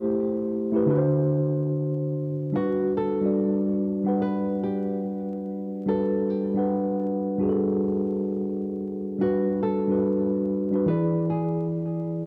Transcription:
0.00 0.71 A3 medium
0.00 0.73 E4 medium
0.00 0.28 G4 medium
0.00 0.74 G4 medium
0.00 0.89 C5 medium
0.71 0.86 A3 medium
0.71 0.87 E4 medium
0.71 0.88 G4 medium
0.76 0.89 B4 medium
0.86 2.22 D3 medium
0.86 2.23 D4 medium
0.86 2.24 F#4 medium
0.90 0.97 B4 medium
0.97 2.28 C5 loud
2.52 2.92 G3 medium
2.52 2.92 D4 medium
2.52 2.93 F#4 medium
2.52 2.92 F#4 loud
2.57 2.94 B4 medium
2.97 3.61 A4 medium
3.21 3.69 G3 medium
3.21 3.70 D4 medium
3.21 3.71 F#4 medium
3.26 3.72 D5 medium
4.04 5.00 G3 medium
4.04 5.01 D4 medium
4.04 5.01 F#5 medium
4.09 5.02 B4 medium
4.22 4.59 B4 medium
4.64 5.01 G4 medium
5.86 6.25 G3 medium
5.86 6.26 D4 medium
5.86 6.27 F#4 medium
5.86 6.30 A4 loud
5.90 6.27 B4 medium
6.30 6.94 G4 medium
6.54 7.03 G3 medium
6.54 7.03 D4 medium
6.54 7.04 F#5 medium
6.59 7.05 B4 medium
7.38 8.34 G3 medium
7.38 8.34 D4 medium
7.38 8.35 F#4 medium
7.42 7.45 G#4 medium
7.49 8.39 A4 medium
9.19 9.58 G3 medium
9.19 9.59 D4 medium
9.19 9.59 F#4 loud
9.19 9.60 F#4 medium
9.23 9.61 B4 medium
9.63 10.27 A4 medium
9.87 10.36 G3 medium
9.87 10.37 D4 medium
9.87 10.37 F#4 medium
9.92 10.38 B4 medium
10.71 10.86 G3 medium
10.71 10.87 D4 medium
10.71 10.88 F#4 medium
10.75 10.88 B4 medium
10.86 12.22 E3 medium
10.86 12.23 E4 medium
10.86 12.24 G#4 medium
10.86 11.25 B4 medium
10.90 12.24 D5 medium
11.30 11.67 G#4 medium

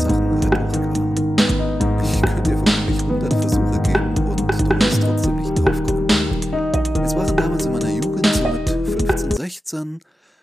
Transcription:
0.00 0.09 G#2 medium
0.00 0.31 D#3 medium
0.00 0.74 B3 medium
0.00 0.95 D#4 medium
0.09 0.41 G#1 loud
0.09 0.51 G#2 medium
0.09 closed hi-hat soft
0.31 0.71 D#3 medium
0.42 1.29 G#1 loud
0.42 closed hi-hat medium
0.52 0.93 G#2 medium
0.52 cross-stick medium
0.73 1.15 D#3 loud
0.73 closed hi-hat medium
0.95 1.79 G#2 medium
0.95 closed hi-hat medium
1.17 2.01 D#3 medium
1.17 closed hi-hat medium
1.28 1.39 G1 loud
1.38 1.49 G#1 loud
1.38 2.45 B3 loud
1.38 snare loud
1.49 1.80 G#1 loud
1.49 closed hi-hat medium
1.59 2.66 D#4 medium
1.80 2.12 G#1 loud
1.80 2.22 G#2 loud
1.80 closed hi-hat medium
2.02 2.44 D#3 medium
2.13 2.23 G#1 loud
2.13 closed hi-hat medium
2.23 2.44 G#1 loud
2.23 2.65 G#2 medium
2.23 cross-stick medium
2.45 2.68 G#1 loud
2.45 2.86 D#3 medium
2.45 closed hi-hat medium
2.66 2.87 G1 loud
2.66 3.51 G#2 medium
2.66 snare loud
2.66 closed hi-hat medium
2.88 3.29 G#1 loud
2.88 3.73 D#3 medium
2.99 closed hi-hat loud
3.09 4.17 B3 medium
3.31 3.51 G#2 loud
3.31 4.38 D#4 medium
3.31 closed hi-hat medium
3.42 closed hi-hat medium
3.52 3.75 G#1 loud
3.52 3.94 G#2 medium
3.52 closed hi-hat soft
3.74 3.84 G#2 loud
3.74 4.15 D#3 medium
3.85 4.15 G#1 loud
3.85 closed hi-hat medium
3.95 4.36 G#2 medium
3.95 cross-stick medium
4.16 4.58 G#1 loud
4.16 4.58 D#3 medium
4.16 closed hi-hat medium
4.38 5.24 G#2 medium
4.38 closed hi-hat medium
4.49 cross-stick medium
4.59 4.91 G#1 loud
4.59 5.22 D#3 medium
4.59 closed hi-hat medium
4.71 cross-stick medium
4.81 5.24 B3 medium
4.81 snare loud
4.92 5.22 G#2 loud
4.92 closed hi-hat medium
5.02 5.24 D#4 medium
5.24 5.55 D#1 loud
5.24 5.65 D#3 medium
5.24 closed hi-hat medium
5.45 5.87 G3 medium
5.56 5.66 D#2 loud
5.56 closed hi-hat medium
5.66 5.87 D#1 loud
5.66 6.08 D#3 medium
5.66 cross-stick medium
5.88 6.11 D#1 loud
5.88 6.29 G3 medium
5.88 closed hi-hat medium
6.09 6.30 D#2 loud
6.09 6.94 D#3 medium
6.09 snare loud
6.09 closed hi-hat medium
6.31 6.72 D#1 loud
6.31 7.15 G3 medium
6.42 closed hi-hat medium
6.53 7.60 D#4 loud
6.74 6.94 A#1 loud
6.74 7.81 D#5 medium
6.74 closed hi-hat medium
6.85 closed hi-hat medium
6.95 7.27 D#1 loud
6.95 7.37 D#3 medium
6.95 closed hi-hat soft
7.17 7.58 G3 medium
7.28 8.15 D#1 loud
7.28 closed hi-hat medium
7.38 7.79 D#3 medium
7.38 cross-stick medium
7.59 8.01 G3 medium
7.59 closed hi-hat medium
7.81 8.67 D#3 medium
7.81 closed hi-hat medium
8.02 8.67 G3 medium
8.02 closed hi-hat medium
8.14 8.25 C#1 loud
8.24 8.35 D#1 loud
8.24 8.67 D#4 medium
8.24 snare loud
8.35 8.65 D#1 loud
8.35 closed hi-hat medium
8.45 8.66 D#5 medium
8.66 8.98 E1 loud
8.66 9.08 E3 medium
8.66 closed hi-hat medium
8.88 9.29 G#3 medium
8.99 9.09 E1 loud
8.99 closed hi-hat medium
9.09 9.30 E1 loud
9.09 9.37 E3 medium
9.09 cross-stick medium
9.30 9.37 E1 loud
9.30 9.37 G#3 medium
9.30 closed hi-hat medium

